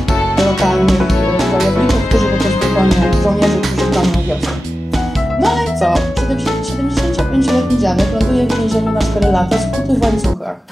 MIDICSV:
0, 0, Header, 1, 6, 480
1, 0, Start_track
1, 0, Key_signature, 4, "minor"
1, 0, Tempo, 507614
1, 81, Time_signature, 4, 2, 24, 8
1, 9778, End_track
2, 0, Start_track
2, 0, Title_t, "String section"
2, 0, Program_c, 0, 48
2, 82, Note_on_c, 0, 69, 121
2, 90, Note_on_c, 0, 61, 86
2, 90, Note_on_c, 0, 64, 86
2, 340, Note_off_c, 0, 69, 0
2, 351, Note_off_c, 0, 61, 0
2, 358, Note_on_c, 0, 66, 104
2, 362, Note_on_c, 0, 61, 75
2, 364, Note_on_c, 0, 57, 78
2, 837, Note_off_c, 0, 66, 0
2, 1006, Note_off_c, 0, 64, 0
2, 1042, Note_on_c, 0, 64, 93
2, 1044, Note_on_c, 0, 69, 89
2, 1052, Note_on_c, 0, 73, 113
2, 1281, Note_off_c, 0, 61, 0
2, 1282, Note_off_c, 0, 57, 0
2, 1304, Note_off_c, 0, 73, 0
2, 1316, Note_off_c, 0, 69, 0
2, 1327, Note_on_c, 0, 69, 101
2, 1523, Note_off_c, 0, 69, 0
2, 1528, Note_on_c, 0, 71, 109
2, 1801, Note_off_c, 0, 71, 0
2, 1811, Note_on_c, 0, 68, 73
2, 1812, Note_on_c, 0, 63, 80
2, 1817, Note_on_c, 0, 72, 110
2, 1961, Note_off_c, 0, 64, 0
2, 3405, Note_off_c, 0, 63, 0
2, 3405, Note_off_c, 0, 68, 0
2, 3446, Note_off_c, 0, 72, 0
2, 9778, End_track
3, 0, Start_track
3, 0, Title_t, "Grand piano"
3, 0, Program_c, 1, 0
3, 79, Note_on_c, 1, 57, 85
3, 80, Note_on_c, 1, 61, 71
3, 82, Note_on_c, 1, 64, 70
3, 85, Note_on_c, 1, 66, 73
3, 88, Note_on_c, 1, 69, 91
3, 382, Note_off_c, 1, 57, 0
3, 382, Note_off_c, 1, 61, 0
3, 383, Note_off_c, 1, 64, 0
3, 384, Note_off_c, 1, 66, 0
3, 386, Note_off_c, 1, 69, 0
3, 555, Note_on_c, 1, 61, 60
3, 557, Note_on_c, 1, 57, 78
3, 561, Note_on_c, 1, 64, 67
3, 563, Note_on_c, 1, 66, 61
3, 565, Note_on_c, 1, 71, 76
3, 790, Note_off_c, 1, 61, 0
3, 791, Note_off_c, 1, 57, 0
3, 794, Note_off_c, 1, 64, 0
3, 794, Note_off_c, 1, 66, 0
3, 795, Note_off_c, 1, 71, 0
3, 937, Note_on_c, 1, 57, 70
3, 941, Note_on_c, 1, 61, 77
3, 941, Note_on_c, 1, 64, 66
3, 943, Note_on_c, 1, 66, 66
3, 946, Note_on_c, 1, 71, 85
3, 1132, Note_off_c, 1, 57, 0
3, 1134, Note_off_c, 1, 61, 0
3, 1134, Note_off_c, 1, 64, 0
3, 1135, Note_off_c, 1, 66, 0
3, 1137, Note_off_c, 1, 71, 0
3, 1321, Note_on_c, 1, 57, 77
3, 1325, Note_on_c, 1, 61, 76
3, 1327, Note_on_c, 1, 64, 65
3, 1330, Note_on_c, 1, 66, 69
3, 1333, Note_on_c, 1, 68, 87
3, 1487, Note_off_c, 1, 57, 0
3, 1489, Note_off_c, 1, 61, 0
3, 1491, Note_off_c, 1, 64, 0
3, 1492, Note_off_c, 1, 66, 0
3, 1494, Note_off_c, 1, 68, 0
3, 1658, Note_on_c, 1, 57, 76
3, 1660, Note_on_c, 1, 61, 71
3, 1662, Note_on_c, 1, 64, 73
3, 1662, Note_on_c, 1, 66, 62
3, 1667, Note_on_c, 1, 69, 77
3, 1865, Note_off_c, 1, 57, 0
3, 1865, Note_off_c, 1, 61, 0
3, 1866, Note_off_c, 1, 64, 0
3, 1866, Note_off_c, 1, 66, 0
3, 1869, Note_off_c, 1, 69, 0
3, 2000, Note_on_c, 1, 60, 64
3, 2001, Note_on_c, 1, 56, 76
3, 2004, Note_on_c, 1, 44, 65
3, 2006, Note_on_c, 1, 63, 72
3, 2006, Note_on_c, 1, 68, 62
3, 2012, Note_on_c, 1, 72, 91
3, 2300, Note_off_c, 1, 56, 0
3, 2300, Note_off_c, 1, 60, 0
3, 2303, Note_off_c, 1, 63, 0
3, 2303, Note_off_c, 1, 68, 0
3, 2306, Note_off_c, 1, 72, 0
3, 2475, Note_on_c, 1, 56, 92
3, 2480, Note_on_c, 1, 63, 82
3, 2481, Note_on_c, 1, 60, 81
3, 2482, Note_on_c, 1, 68, 78
3, 2483, Note_on_c, 1, 72, 98
3, 2708, Note_off_c, 1, 56, 0
3, 2711, Note_off_c, 1, 60, 0
3, 2711, Note_off_c, 1, 63, 0
3, 2712, Note_off_c, 1, 68, 0
3, 2712, Note_off_c, 1, 72, 0
3, 2719, Note_off_c, 1, 44, 0
3, 2852, Note_on_c, 1, 56, 95
3, 2854, Note_on_c, 1, 60, 83
3, 2859, Note_on_c, 1, 72, 105
3, 2860, Note_on_c, 1, 63, 88
3, 2861, Note_on_c, 1, 68, 93
3, 3048, Note_off_c, 1, 56, 0
3, 3049, Note_off_c, 1, 60, 0
3, 3051, Note_off_c, 1, 72, 0
3, 3052, Note_off_c, 1, 63, 0
3, 3052, Note_off_c, 1, 68, 0
3, 3234, Note_on_c, 1, 60, 85
3, 3235, Note_on_c, 1, 56, 97
3, 3240, Note_on_c, 1, 63, 81
3, 3240, Note_on_c, 1, 68, 78
3, 3245, Note_on_c, 1, 75, 100
3, 3403, Note_off_c, 1, 56, 0
3, 3403, Note_off_c, 1, 60, 0
3, 3405, Note_off_c, 1, 68, 0
3, 3406, Note_off_c, 1, 63, 0
3, 3408, Note_off_c, 1, 75, 0
3, 3568, Note_on_c, 1, 60, 80
3, 3570, Note_on_c, 1, 56, 92
3, 3570, Note_on_c, 1, 63, 77
3, 3575, Note_on_c, 1, 68, 76
3, 3579, Note_on_c, 1, 72, 100
3, 3778, Note_off_c, 1, 60, 0
3, 3779, Note_off_c, 1, 56, 0
3, 3779, Note_off_c, 1, 63, 0
3, 3782, Note_off_c, 1, 68, 0
3, 3784, Note_off_c, 1, 72, 0
3, 4666, Note_on_c, 1, 52, 54
3, 4672, Note_on_c, 1, 59, 46
3, 4677, Note_on_c, 1, 63, 51
3, 4683, Note_on_c, 1, 78, 95
3, 4882, Note_on_c, 1, 76, 93
3, 4886, Note_off_c, 1, 78, 0
3, 4999, Note_off_c, 1, 76, 0
3, 5013, Note_on_c, 1, 76, 86
3, 5149, Note_on_c, 1, 78, 94
3, 5157, Note_off_c, 1, 76, 0
3, 5318, Note_off_c, 1, 52, 0
3, 5321, Note_off_c, 1, 59, 0
3, 5324, Note_off_c, 1, 63, 0
3, 5356, Note_on_c, 1, 76, 76
3, 5360, Note_off_c, 1, 78, 0
3, 5486, Note_off_c, 1, 76, 0
3, 5497, Note_on_c, 1, 75, 88
3, 5633, Note_on_c, 1, 73, 84
3, 5640, Note_off_c, 1, 75, 0
3, 5829, Note_on_c, 1, 68, 56
3, 5834, Note_on_c, 1, 59, 47
3, 5837, Note_on_c, 1, 61, 61
3, 5839, Note_on_c, 1, 71, 87
3, 5842, Note_off_c, 1, 73, 0
3, 6119, Note_on_c, 1, 69, 100
3, 6125, Note_off_c, 1, 71, 0
3, 6595, Note_on_c, 1, 73, 82
3, 6613, Note_off_c, 1, 69, 0
3, 6758, Note_off_c, 1, 68, 0
3, 6760, Note_off_c, 1, 59, 0
3, 6762, Note_off_c, 1, 61, 0
3, 6784, Note_on_c, 1, 53, 51
3, 6789, Note_on_c, 1, 59, 50
3, 6795, Note_on_c, 1, 62, 59
3, 6795, Note_on_c, 1, 71, 79
3, 6804, Note_off_c, 1, 73, 0
3, 7076, Note_on_c, 1, 74, 91
3, 7084, Note_off_c, 1, 71, 0
3, 7562, Note_on_c, 1, 73, 78
3, 7573, Note_off_c, 1, 74, 0
3, 7716, Note_off_c, 1, 53, 0
3, 7718, Note_off_c, 1, 59, 0
3, 7722, Note_off_c, 1, 62, 0
3, 7763, Note_on_c, 1, 56, 57
3, 7765, Note_on_c, 1, 57, 52
3, 7772, Note_on_c, 1, 64, 58
3, 8008, Note_off_c, 1, 73, 0
3, 8051, Note_on_c, 1, 71, 79
3, 8099, Note_off_c, 1, 71, 0
3, 8238, Note_on_c, 1, 69, 67
3, 8369, Note_off_c, 1, 69, 0
3, 8383, Note_on_c, 1, 69, 73
3, 8507, Note_off_c, 1, 56, 0
3, 8513, Note_off_c, 1, 57, 0
3, 8515, Note_off_c, 1, 64, 0
3, 8521, Note_on_c, 1, 56, 46
3, 8527, Note_on_c, 1, 57, 44
3, 8529, Note_on_c, 1, 64, 52
3, 8606, Note_off_c, 1, 69, 0
3, 8703, Note_off_c, 1, 56, 0
3, 8706, Note_off_c, 1, 57, 0
3, 8708, Note_off_c, 1, 64, 0
3, 8727, Note_on_c, 1, 78, 91
3, 9006, Note_on_c, 1, 76, 82
3, 9012, Note_off_c, 1, 78, 0
3, 9201, Note_on_c, 1, 73, 78
3, 9212, Note_off_c, 1, 76, 0
3, 9264, Note_off_c, 1, 73, 0
3, 9487, Note_on_c, 1, 68, 68
3, 9683, Note_on_c, 1, 54, 58
3, 9690, Note_on_c, 1, 61, 52
3, 9695, Note_on_c, 1, 63, 57
3, 9778, Note_off_c, 1, 54, 0
3, 9778, Note_off_c, 1, 61, 0
3, 9778, Note_off_c, 1, 63, 0
3, 9778, Note_off_c, 1, 68, 0
3, 9778, End_track
4, 0, Start_track
4, 0, Title_t, "Brass ensemble"
4, 0, Program_c, 2, 61
4, 3910, Note_on_c, 2, 59, 68
4, 3913, Note_on_c, 2, 52, 82
4, 5815, Note_off_c, 2, 59, 0
4, 5817, Note_off_c, 2, 52, 0
4, 5841, Note_on_c, 2, 52, 72
4, 5841, Note_on_c, 2, 57, 67
4, 6792, Note_off_c, 2, 52, 0
4, 6792, Note_off_c, 2, 57, 0
4, 6801, Note_on_c, 2, 53, 66
4, 6801, Note_on_c, 2, 59, 66
4, 6803, Note_on_c, 2, 50, 75
4, 7753, Note_off_c, 2, 53, 0
4, 7753, Note_off_c, 2, 59, 0
4, 7754, Note_off_c, 2, 50, 0
4, 7763, Note_on_c, 2, 52, 77
4, 7763, Note_on_c, 2, 61, 64
4, 7766, Note_on_c, 2, 54, 78
4, 9666, Note_off_c, 2, 61, 0
4, 9667, Note_off_c, 2, 52, 0
4, 9687, Note_on_c, 2, 56, 73
4, 9688, Note_on_c, 2, 51, 76
4, 9778, Note_off_c, 2, 51, 0
4, 9778, Note_off_c, 2, 54, 0
4, 9778, Note_off_c, 2, 56, 0
4, 9778, End_track
5, 0, Start_track
5, 0, Title_t, "Fingered electric bass"
5, 0, Program_c, 3, 33
5, 80, Note_on_c, 3, 30, 121
5, 488, Note_off_c, 3, 30, 0
5, 560, Note_on_c, 3, 37, 85
5, 967, Note_off_c, 3, 37, 0
5, 1038, Note_on_c, 3, 33, 114
5, 1275, Note_off_c, 3, 33, 0
5, 1318, Note_on_c, 3, 35, 104
5, 1488, Note_off_c, 3, 35, 0
5, 1523, Note_on_c, 3, 31, 94
5, 1928, Note_off_c, 3, 31, 0
5, 1997, Note_on_c, 3, 32, 98
5, 2404, Note_off_c, 3, 32, 0
5, 2481, Note_on_c, 3, 36, 97
5, 2886, Note_off_c, 3, 36, 0
5, 2959, Note_on_c, 3, 39, 106
5, 3365, Note_off_c, 3, 39, 0
5, 3439, Note_on_c, 3, 36, 88
5, 3845, Note_off_c, 3, 36, 0
5, 3913, Note_on_c, 3, 37, 106
5, 4322, Note_off_c, 3, 37, 0
5, 4394, Note_on_c, 3, 40, 68
5, 4803, Note_off_c, 3, 40, 0
5, 4875, Note_on_c, 3, 37, 79
5, 5154, Note_off_c, 3, 37, 0
5, 5154, Note_on_c, 3, 39, 76
5, 5326, Note_off_c, 3, 39, 0
5, 5356, Note_on_c, 3, 40, 83
5, 5765, Note_off_c, 3, 40, 0
5, 5835, Note_on_c, 3, 33, 96
5, 6245, Note_off_c, 3, 33, 0
5, 6318, Note_on_c, 3, 35, 97
5, 6727, Note_off_c, 3, 35, 0
5, 6797, Note_on_c, 3, 37, 98
5, 7035, Note_off_c, 3, 37, 0
5, 7075, Note_on_c, 3, 41, 82
5, 7248, Note_off_c, 3, 41, 0
5, 7277, Note_on_c, 3, 29, 91
5, 7687, Note_off_c, 3, 29, 0
5, 7759, Note_on_c, 3, 30, 102
5, 8169, Note_off_c, 3, 30, 0
5, 8245, Note_on_c, 3, 33, 88
5, 8653, Note_off_c, 3, 33, 0
5, 8721, Note_on_c, 3, 30, 91
5, 8959, Note_off_c, 3, 30, 0
5, 9000, Note_on_c, 3, 35, 92
5, 9204, Note_on_c, 3, 31, 77
5, 9218, Note_off_c, 3, 35, 0
5, 9612, Note_off_c, 3, 31, 0
5, 9685, Note_on_c, 3, 32, 113
5, 9778, Note_off_c, 3, 32, 0
5, 9778, End_track
6, 0, Start_track
6, 0, Title_t, "Drums"
6, 80, Note_on_c, 9, 36, 126
6, 81, Note_on_c, 9, 51, 85
6, 81, Note_on_c, 9, 54, 81
6, 174, Note_off_c, 9, 36, 0
6, 175, Note_off_c, 9, 51, 0
6, 176, Note_off_c, 9, 54, 0
6, 352, Note_on_c, 9, 51, 53
6, 360, Note_on_c, 9, 38, 115
6, 362, Note_on_c, 9, 54, 60
6, 447, Note_off_c, 9, 51, 0
6, 454, Note_off_c, 9, 38, 0
6, 457, Note_off_c, 9, 54, 0
6, 551, Note_on_c, 9, 39, 86
6, 551, Note_on_c, 9, 54, 75
6, 553, Note_on_c, 9, 51, 76
6, 646, Note_off_c, 9, 39, 0
6, 646, Note_off_c, 9, 54, 0
6, 647, Note_off_c, 9, 51, 0
6, 836, Note_on_c, 9, 38, 123
6, 836, Note_on_c, 9, 51, 80
6, 838, Note_on_c, 9, 36, 106
6, 842, Note_on_c, 9, 54, 52
6, 931, Note_off_c, 9, 38, 0
6, 931, Note_off_c, 9, 51, 0
6, 932, Note_off_c, 9, 36, 0
6, 937, Note_off_c, 9, 54, 0
6, 1036, Note_on_c, 9, 51, 68
6, 1038, Note_on_c, 9, 36, 98
6, 1038, Note_on_c, 9, 54, 68
6, 1131, Note_off_c, 9, 51, 0
6, 1132, Note_off_c, 9, 54, 0
6, 1133, Note_off_c, 9, 36, 0
6, 1315, Note_on_c, 9, 51, 61
6, 1317, Note_on_c, 9, 38, 102
6, 1327, Note_on_c, 9, 54, 49
6, 1409, Note_off_c, 9, 51, 0
6, 1412, Note_off_c, 9, 38, 0
6, 1421, Note_off_c, 9, 54, 0
6, 1518, Note_on_c, 9, 51, 78
6, 1520, Note_on_c, 9, 39, 119
6, 1520, Note_on_c, 9, 54, 122
6, 1613, Note_off_c, 9, 51, 0
6, 1614, Note_off_c, 9, 39, 0
6, 1614, Note_off_c, 9, 54, 0
6, 1789, Note_on_c, 9, 38, 103
6, 1790, Note_on_c, 9, 51, 61
6, 1800, Note_on_c, 9, 36, 101
6, 1802, Note_on_c, 9, 54, 57
6, 1883, Note_off_c, 9, 38, 0
6, 1885, Note_off_c, 9, 51, 0
6, 1895, Note_off_c, 9, 36, 0
6, 1896, Note_off_c, 9, 54, 0
6, 1997, Note_on_c, 9, 36, 106
6, 1997, Note_on_c, 9, 51, 77
6, 2002, Note_on_c, 9, 54, 81
6, 2091, Note_off_c, 9, 36, 0
6, 2091, Note_off_c, 9, 51, 0
6, 2097, Note_off_c, 9, 54, 0
6, 2267, Note_on_c, 9, 51, 60
6, 2274, Note_on_c, 9, 38, 109
6, 2289, Note_on_c, 9, 54, 56
6, 2361, Note_off_c, 9, 51, 0
6, 2369, Note_off_c, 9, 38, 0
6, 2383, Note_off_c, 9, 54, 0
6, 2474, Note_on_c, 9, 51, 75
6, 2478, Note_on_c, 9, 39, 84
6, 2478, Note_on_c, 9, 54, 85
6, 2569, Note_off_c, 9, 51, 0
6, 2572, Note_off_c, 9, 39, 0
6, 2572, Note_off_c, 9, 54, 0
6, 2753, Note_on_c, 9, 38, 117
6, 2753, Note_on_c, 9, 51, 84
6, 2756, Note_on_c, 9, 36, 116
6, 2762, Note_on_c, 9, 54, 53
6, 2847, Note_off_c, 9, 38, 0
6, 2847, Note_off_c, 9, 51, 0
6, 2851, Note_off_c, 9, 36, 0
6, 2857, Note_off_c, 9, 54, 0
6, 2956, Note_on_c, 9, 51, 64
6, 2957, Note_on_c, 9, 36, 105
6, 2959, Note_on_c, 9, 54, 75
6, 3051, Note_off_c, 9, 51, 0
6, 3052, Note_off_c, 9, 36, 0
6, 3053, Note_off_c, 9, 54, 0
6, 3232, Note_on_c, 9, 51, 57
6, 3234, Note_on_c, 9, 38, 118
6, 3242, Note_on_c, 9, 54, 45
6, 3327, Note_off_c, 9, 51, 0
6, 3329, Note_off_c, 9, 38, 0
6, 3337, Note_off_c, 9, 54, 0
6, 3433, Note_on_c, 9, 38, 61
6, 3441, Note_on_c, 9, 39, 123
6, 3441, Note_on_c, 9, 54, 113
6, 3528, Note_off_c, 9, 38, 0
6, 3535, Note_off_c, 9, 39, 0
6, 3535, Note_off_c, 9, 54, 0
6, 3572, Note_on_c, 9, 38, 69
6, 3666, Note_off_c, 9, 38, 0
6, 3711, Note_on_c, 9, 38, 94
6, 3724, Note_on_c, 9, 54, 64
6, 3805, Note_off_c, 9, 38, 0
6, 3810, Note_on_c, 9, 38, 96
6, 3818, Note_off_c, 9, 54, 0
6, 3905, Note_off_c, 9, 38, 0
6, 3914, Note_on_c, 9, 49, 85
6, 3915, Note_on_c, 9, 36, 107
6, 4009, Note_off_c, 9, 36, 0
6, 4009, Note_off_c, 9, 49, 0
6, 4183, Note_on_c, 9, 42, 66
6, 4191, Note_on_c, 9, 38, 94
6, 4278, Note_off_c, 9, 42, 0
6, 4285, Note_off_c, 9, 38, 0
6, 4392, Note_on_c, 9, 42, 78
6, 4487, Note_off_c, 9, 42, 0
6, 4666, Note_on_c, 9, 38, 105
6, 4666, Note_on_c, 9, 42, 87
6, 4673, Note_on_c, 9, 36, 97
6, 4761, Note_off_c, 9, 38, 0
6, 4761, Note_off_c, 9, 42, 0
6, 4767, Note_off_c, 9, 36, 0
6, 4874, Note_on_c, 9, 36, 98
6, 4874, Note_on_c, 9, 42, 76
6, 4969, Note_off_c, 9, 36, 0
6, 4969, Note_off_c, 9, 42, 0
6, 5148, Note_on_c, 9, 42, 66
6, 5151, Note_on_c, 9, 38, 97
6, 5243, Note_off_c, 9, 42, 0
6, 5245, Note_off_c, 9, 38, 0
6, 5352, Note_on_c, 9, 42, 82
6, 5446, Note_off_c, 9, 42, 0
6, 5628, Note_on_c, 9, 38, 92
6, 5629, Note_on_c, 9, 42, 71
6, 5639, Note_on_c, 9, 36, 83
6, 5723, Note_off_c, 9, 38, 0
6, 5724, Note_off_c, 9, 42, 0
6, 5733, Note_off_c, 9, 36, 0
6, 5830, Note_on_c, 9, 42, 94
6, 5835, Note_on_c, 9, 36, 111
6, 5925, Note_off_c, 9, 42, 0
6, 5930, Note_off_c, 9, 36, 0
6, 6103, Note_on_c, 9, 42, 69
6, 6110, Note_on_c, 9, 38, 101
6, 6197, Note_off_c, 9, 42, 0
6, 6205, Note_off_c, 9, 38, 0
6, 6312, Note_on_c, 9, 42, 82
6, 6406, Note_off_c, 9, 42, 0
6, 6591, Note_on_c, 9, 38, 106
6, 6591, Note_on_c, 9, 42, 86
6, 6597, Note_on_c, 9, 36, 88
6, 6685, Note_off_c, 9, 38, 0
6, 6685, Note_off_c, 9, 42, 0
6, 6691, Note_off_c, 9, 36, 0
6, 6793, Note_on_c, 9, 42, 76
6, 6798, Note_on_c, 9, 36, 95
6, 6888, Note_off_c, 9, 42, 0
6, 6892, Note_off_c, 9, 36, 0
6, 7069, Note_on_c, 9, 42, 68
6, 7071, Note_on_c, 9, 38, 115
6, 7164, Note_off_c, 9, 42, 0
6, 7166, Note_off_c, 9, 38, 0
6, 7282, Note_on_c, 9, 42, 83
6, 7376, Note_off_c, 9, 42, 0
6, 7552, Note_on_c, 9, 38, 98
6, 7553, Note_on_c, 9, 42, 68
6, 7564, Note_on_c, 9, 36, 78
6, 7646, Note_off_c, 9, 38, 0
6, 7647, Note_off_c, 9, 42, 0
6, 7658, Note_off_c, 9, 36, 0
6, 7760, Note_on_c, 9, 42, 95
6, 7761, Note_on_c, 9, 36, 104
6, 7855, Note_off_c, 9, 36, 0
6, 7855, Note_off_c, 9, 42, 0
6, 8031, Note_on_c, 9, 42, 64
6, 8039, Note_on_c, 9, 38, 106
6, 8125, Note_off_c, 9, 42, 0
6, 8133, Note_off_c, 9, 38, 0
6, 8236, Note_on_c, 9, 42, 80
6, 8331, Note_off_c, 9, 42, 0
6, 8516, Note_on_c, 9, 38, 107
6, 8516, Note_on_c, 9, 42, 91
6, 8521, Note_on_c, 9, 36, 104
6, 8610, Note_off_c, 9, 38, 0
6, 8610, Note_off_c, 9, 42, 0
6, 8615, Note_off_c, 9, 36, 0
6, 8721, Note_on_c, 9, 42, 68
6, 8722, Note_on_c, 9, 36, 105
6, 8816, Note_off_c, 9, 42, 0
6, 8817, Note_off_c, 9, 36, 0
6, 8995, Note_on_c, 9, 42, 67
6, 8997, Note_on_c, 9, 38, 111
6, 9089, Note_off_c, 9, 42, 0
6, 9091, Note_off_c, 9, 38, 0
6, 9205, Note_on_c, 9, 42, 89
6, 9300, Note_off_c, 9, 42, 0
6, 9480, Note_on_c, 9, 38, 103
6, 9481, Note_on_c, 9, 42, 71
6, 9488, Note_on_c, 9, 36, 87
6, 9574, Note_off_c, 9, 38, 0
6, 9576, Note_off_c, 9, 42, 0
6, 9583, Note_off_c, 9, 36, 0
6, 9685, Note_on_c, 9, 36, 116
6, 9687, Note_on_c, 9, 42, 98
6, 9778, Note_off_c, 9, 36, 0
6, 9778, Note_off_c, 9, 42, 0
6, 9778, End_track
0, 0, End_of_file